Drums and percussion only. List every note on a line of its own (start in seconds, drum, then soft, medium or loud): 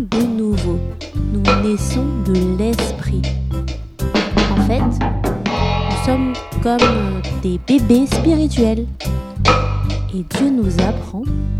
0.12 kick medium
0.12 closed hi-hat medium
0.58 closed hi-hat soft
1.01 closed hi-hat soft
1.45 cross-stick medium
1.45 closed hi-hat medium
1.90 closed hi-hat soft
2.35 closed hi-hat soft
2.79 kick medium
2.79 closed hi-hat medium
3.24 closed hi-hat soft
3.68 closed hi-hat soft
4.14 snare soft
4.37 snare soft
4.57 high tom soft
4.79 mid tom soft
5.01 mid tom medium
5.24 floor tom medium
5.46 kick medium
5.46 crash medium
5.91 closed hi-hat soft
6.35 closed hi-hat soft
6.79 cross-stick medium
6.79 closed hi-hat medium
7.24 closed hi-hat soft
7.68 closed hi-hat soft
8.12 kick loud
8.12 closed hi-hat medium
8.56 closed hi-hat soft
9.00 closed hi-hat soft
9.45 cross-stick medium
9.45 closed hi-hat medium
9.90 closed hi-hat soft
10.34 kick medium
10.34 closed hi-hat soft
10.79 kick loud
10.79 closed hi-hat medium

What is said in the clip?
de nouveau, nous naissons de l'esprit. En fait, nous sommes comme euh, des bébés spirituels. Et Dieu nous apprend